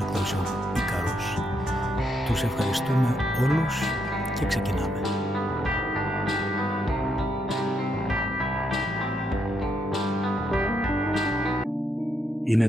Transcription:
Already playing: clean electric guitar G2 B3 G4
0.00 picked electric bass G1
0.15 clean electric guitar G3, snare, open hi-hat, shaker
0.30 picked electric bass G1
0.45 clean electric guitar B3, open hi-hat, shaker
0.62 shaker
0.76 clean electric guitar G4, kick, snare, shaker
1.07 clean electric guitar D4, high tom, shaker
1.21 shaker
1.36 clean electric guitar G3, mid tom, shaker
1.52 picked electric bass B1, mid tom
1.67 clean electric guitar D4, floor tom, shaker
1.82 floor tom, shaker
1.97 picked electric bass C2, clean electric guitar C3, kick, crash
2.29 clean electric guitar E3, kick, ride
2.58 picked electric bass C3, clean electric guitar E3, snare, ride
2.89 clean electric guitar G3, ride
3.05 picked electric bass A1
3.19 clean electric guitar G4, kick, ride
3.50 picked electric bass C2, clean electric guitar E4, ride
3.81 clean electric guitar G4, snare, ride
3.96 picked electric bass G#1
4.12 clean electric guitar G3, ride
4.42 picked electric bass G1, clean electric guitar G2, kick, ride
4.73 clean electric guitar D3, kick, ride
5.03 picked electric bass G2, clean electric guitar G3, snare, ride
5.34 clean electric guitar B3, ride
5.49 picked electric bass E1
5.65 clean electric guitar G4, kick, ride
5.95 picked electric bass G1, clean electric guitar D4, ride
6.27 clean electric guitar G4, snare, ride
6.41 picked electric bass G2
6.57 clean electric guitar B3, ride
6.87 picked electric bass C2, clean electric guitar C3, kick, ride
7.18 clean electric guitar G3, kick, ride
7.49 picked electric bass C3, clean electric guitar G3, snare, ride
7.79 clean electric guitar C4, ride
7.94 picked electric bass A1
8.10 clean electric guitar G4, kick, ride
8.40 picked electric bass C2, clean electric guitar E4, ride
8.71 clean electric guitar G4, snare, ride
8.86 picked electric bass A1
9.01 clean electric guitar C4, ride
9.31 picked electric bass G1, clean electric guitar G2, kick, ride
9.62 clean electric guitar D3, kick, ride
9.92 picked electric bass G2, clean electric guitar G3, snare, ride
10.23 clean electric guitar B3, ride
10.38 picked electric bass E1
10.53 clean electric guitar G4, kick, ride
10.84 picked electric bass G1, clean electric guitar D4, kick, ride
11.14 clean electric guitar G4, snare, ride
11.30 picked electric bass B1
11.45 clean electric guitar B3, ride

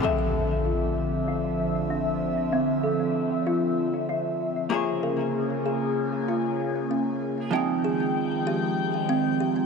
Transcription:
0.00 hollow-body jazz guitar D3 F3 C4, analog synth pad D3 F3 C4 E5, kalimba A4, impact
0.04 hollow-body jazz guitar E5
0.65 kalimba F4
1.28 kalimba E4
1.90 kalimba D4
2.52 kalimba C4
2.84 kalimba A4
3.47 kalimba F4
4.09 kalimba E4
4.70 analog synth pad C#3 A#3 C#4 G#4, hollow-body jazz guitar A#3 G#4 C5, kalimba F4
4.74 hollow-body jazz guitar C#5
5.03 kalimba A#4
5.66 kalimba G#4
6.28 kalimba F4
6.91 kalimba C#4
7.51 analog synth pad D#3 F3 G#3 G5, hollow-body jazz guitar F3 D#4 G5, kalimba C4
7.55 hollow-body jazz guitar G#3
7.84 kalimba G#4
8.47 kalimba G4
9.09 kalimba C4
9.40 kalimba G4

